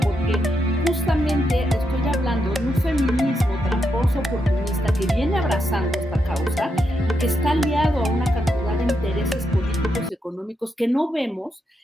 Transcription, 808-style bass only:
0.02 D2
0.23 D2
1.08 D2
1.50 D2
1.71 C2
2.77 C2
3.40 A#1
3.62 A#1
4.04 A#1
4.46 A#1
4.88 A#1
5.09 D2
6.15 D2
6.78 D2
7.00 D2
7.84 D2
8.26 D2
8.47 C2
9.53 C2

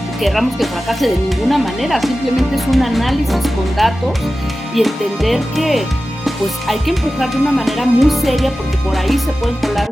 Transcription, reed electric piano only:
Already playing: F3 G3 A#3 D4
1.28 F3 G3
1.34 A#3 D4
2.37 F3 G3 A#3
2.41 D4
3.24 F3 G3
3.30 A#3 F4
4.11 D#3 G3
4.17 A#3 D4
5.20 D#3 G3 A#3
5.24 D4
6.93 D#3 G3
7.00 A#3 D4
8.01 D#3 G3 A#3
8.06 D4
9.75 F3 G3
9.82 A#3

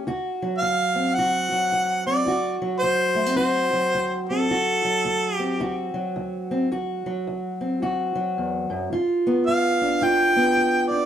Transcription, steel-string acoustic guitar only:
0.07 D2 F#4
0.42 F#3
0.61 D2
0.95 C4
1.18 D2 F#4
1.52 F#3
1.72 D2
2.07 C4
2.26 D2 F#4
2.62 F#3
2.82 D2
3.15 A3
3.26 C4
3.36 D2 F#4
3.73 F#3
3.94 D2
4.30 C4
4.51 D2 F#4
4.85 F#3
5.05 D2
5.39 C4
5.60 D2 F#4
5.94 F#3
6.16 D2
6.51 C4
6.72 D2 F#4
7.06 F#3
7.27 D2
7.61 C4
7.82 D2 F#4
8.15 F#3
8.38 E2
8.70 F#2
8.93 G2 F4
9.27 B3
9.48 G2
9.82 D4
10.01 G2 F4
10.36 B3
10.56 G2
10.91 D4

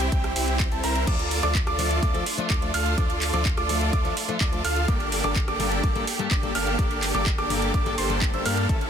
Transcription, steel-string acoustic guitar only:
1.07 F3 A3 D4 A4
1.43 F3 A3 D4 A4
1.78 F3 A3 D4 A4
2.14 F3 A3 D4 A4
2.38 F3 A3 D4 A4
2.62 F3 A3 D4 A4
2.97 F3 A3 D4 A4
3.33 F3 A3 D4 A4
3.69 F3 A3 D4 A4
4.04 F3 A3 D4 A4
4.28 F3 A3 D4 A4
4.52 F3 A3 D4 A4
4.88 G2 G3 A#3 D4 A4
5.23 G2 G3 A#3 D4 A4
5.59 G2 G3 A#3 D4 A4
5.95 G2 G3 A#3 D4 A4
6.19 G2 G3 A#3 D4 A4
6.43 G2 G3 A#3 D4 A4
6.78 G2 G3 A#3 D4 A4
7.14 G2 G3 A#3 D4 A4
7.50 G2 G3 A#3 D4 A4
7.85 G2 G3 A#3 D4 A4
8.09 G2 G3 A#3 D4 A4
8.33 G2 G3 A#3 D4 C5
8.45 G3 A#3 D4 A4
8.69 A2 E3 A3 C#4 A4

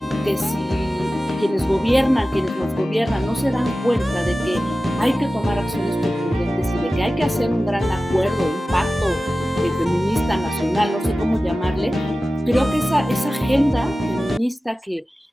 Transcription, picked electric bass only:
0.11 D2
0.40 D#2
0.71 D#2
1.00 D#2
1.59 D#2
1.88 D2
2.19 muted picked electric bass stroke
2.33 D2
2.48 muted picked electric bass stroke
2.62 D#2
2.77 D#3
3.08 C2
3.37 C2
3.96 C2
4.55 A#1
4.84 A#1
5.14 C2
5.44 A#1
5.73 A#1
6.32 A#1
6.92 G#1
7.21 G#1
7.51 A#1
7.81 F1
8.11 F1
8.69 F1
9.27 F1
9.57 F1
9.87 G1
10.16 D#2
10.46 D#2
11.05 D#2
11.64 D2
11.93 D2
12.22 D#2
12.53 C2
12.82 C2
13.41 C2
14.00 A#1
14.30 A#1

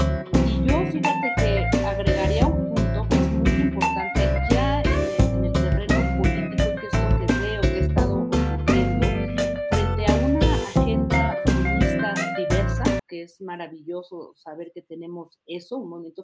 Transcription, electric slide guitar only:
Already playing: F#4
1.05 A5
1.23 F5
1.39 D5
1.57 F5
1.73 D5
2.08 D5
3.82 A5
4.00 F5
4.19 D5
4.36 F5
4.52 D5
4.87 D5
5.91 F5
6.43 D#5
6.60 D5
6.77 C5
6.95 A4
7.30 C5
8.68 F5
9.16 D5
9.38 D5
9.56 D5
9.74 A4
10.08 D5
11.14 F5
11.31 D5
11.48 C5
11.65 F5
11.83 D5
11.99 C5
12.17 F5
12.35 D5
12.54 C5
12.88 D5

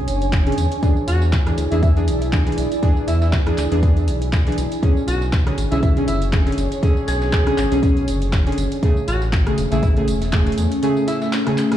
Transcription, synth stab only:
Already playing: D3 C#4 G#4
0.46 D3 C#4 G#4
0.82 E3 D4 G#4
1.46 E3 D4 G#4
1.71 E3 D4 G#4
1.96 E3 D4 G#4
2.32 E3 D4 G#4
2.46 E3 D4 G#4
2.82 E3 D4 G#4
3.46 E3 D4 G#4
3.71 E3 D4 G#4
3.82 E3 D4 G#4
4.46 E3 D4 G#4
4.82 D3 C#4 G#4
5.46 D3 C#4 G#4
5.71 D3 C#4 G#4
5.96 D3 C#4 G#4
6.32 D3 C#4 G#4
6.46 D3 C#4 G#4
6.82 D3 C#4 G#4
7.46 D3 C#4 G#4
7.71 D3 C#4 G#4
7.82 D3 C#4 G#4
8.46 D3 C#4 G#4
8.82 C#3 A3 G#4
9.46 C#3 A3 G#4
9.71 C#3 A3 G#4
9.96 C#3 A3 G#4
10.32 C#3 A3 G#4
10.46 C#3 A3 G#4
10.82 C#3 A3 G#4
11.46 C#3 A3 G#4
11.71 C#3 A3 G#4

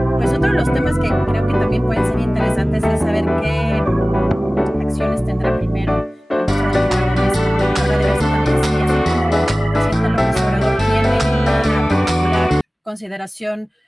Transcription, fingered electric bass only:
Already playing: B1
0.41 C2
0.84 F1
1.10 F#1
1.27 G1
1.71 B1
1.97 A1
2.14 B1
2.57 D2
2.84 D#2
3.01 E2
3.45 D2
3.87 A1
4.31 C#2
4.74 D2
5.17 B1
5.61 A1
6.48 G1
6.74 A1
6.91 B1
7.34 A1
7.77 C#2
8.20 D2
8.46 C2
8.63 D2
9.06 E2
9.49 G#1
9.92 A1
10.18 B1
10.36 C2
10.78 G1
11.21 C#2
11.65 D2
11.90 F#2
12.08 E2
12.51 D2

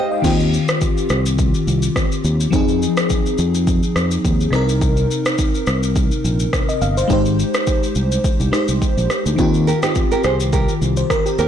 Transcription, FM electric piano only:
Already playing: G#3 D#4 G4 C5 D#5 F5 G5
0.12 D#5
0.22 D#3 C4 F4
0.27 G4
2.50 F3 C4 D#4
2.55 G#4
4.50 C3 C4 D#4
4.55 A#4
6.69 D#5
6.82 F5
6.97 C5
7.08 G#3 D#4 G4
7.13 C5
8.52 G#3 D#4 G4 C5
9.36 D#3 C4 F4
9.41 G4
10.97 C5
11.10 A#4
11.26 G4

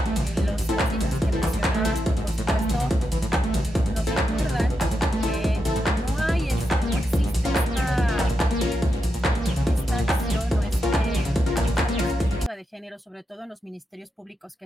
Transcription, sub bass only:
0.16 A1
0.27 A1
0.58 A1
0.69 A1
1.01 A1
1.11 A1
1.43 A1
1.53 A1
1.85 A1
1.96 A1
2.27 A1
2.38 A1
2.70 A1
2.80 A1
3.12 A1
3.23 A1
3.54 A1
3.65 A1
3.96 A1
4.07 A1
4.39 A1
4.49 A1
4.81 A1
4.91 A1
5.23 A1
5.34 A1
5.65 A1
5.76 A1
6.07 A1
6.18 A1
6.50 A#1
6.60 A#1
6.92 A#1
7.03 A#1
7.34 A#1
7.45 A#1
7.77 A#1
7.87 A#1
8.19 A#1
8.29 A#1
8.61 A#1
8.72 A#1
9.03 A#1
9.14 A#1
9.45 A#1
9.56 A#1
9.88 A#1
9.99 A#1
10.30 A#1
10.41 A#1
10.72 A#1
10.83 A#1
11.15 A#1
11.25 A#1
11.57 A#1
11.68 A#1
11.99 A#1
12.10 A#1
12.41 A#1

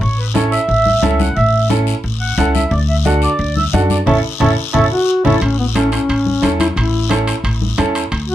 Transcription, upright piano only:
0.34 C#4 E4 A4
1.02 C#4 E4 A4
1.70 C#4 E4 A4
2.38 C#4 E4 A4
3.05 D4 F#4 A4
3.73 D4 F#4 A4
4.07 C#4 E4 A4
4.40 C#4 E4 A4
4.73 C#4 E4 A4
5.25 C#4 E4 A4
5.75 C#4 E4 A4
6.42 C#4 E4 A4
7.09 C#4 E4 A4
7.78 C#4 E4 A4

